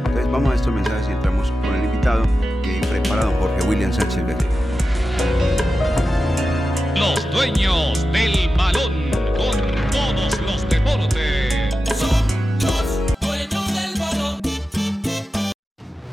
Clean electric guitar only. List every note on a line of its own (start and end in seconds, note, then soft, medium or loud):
0.00 0.14 F3 medium
0.00 0.45 B3 medium
0.00 0.48 D#4 medium
0.06 3.20 B2 medium
0.45 1.23 C#4 medium
0.85 1.64 D#4 medium
1.24 1.63 C#4 medium
1.64 2.02 G#3 medium
1.64 2.42 C#4 medium
1.64 3.21 D#4 medium
2.03 3.30 G#3 medium
2.42 2.64 B3 medium
2.64 3.30 C#4 medium
3.21 5.97 B2 medium
3.21 5.18 D#4 medium
3.61 4.38 A#3 medium
4.00 4.78 F#3 medium
4.40 5.57 A#3 medium
4.79 6.06 F#3 medium
5.18 5.40 C#4 medium
5.40 6.06 D#4 medium
5.58 6.06 A#3 medium
5.97 6.36 C#3 medium
6.37 9.22 C#3 medium
6.37 8.33 D#4 medium
6.76 7.55 B3 medium
7.16 7.93 E3 medium
7.55 8.73 B3 medium
7.95 9.22 E3 medium
8.34 9.53 D#4 medium
8.73 9.56 B3 medium
9.13 9.52 G#2 medium
9.53 12.68 G#2 medium
9.53 11.50 C#4 medium
9.92 10.70 B3 medium
10.32 11.10 F#3 medium
10.71 11.89 B3 medium
11.11 12.29 F#3 medium
11.50 12.69 C#4 medium
11.90 12.77 B3 medium
12.29 13.14 F#3 medium
12.69 13.14 F#2 medium
12.69 13.14 C#4 medium
13.08 13.14 A#3 medium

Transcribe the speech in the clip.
Entonces vamos a estos mensajes y entramos con el invitado que prepara don Jorge William Sánchez Gallego. Los dueños del balón con todos los deportes.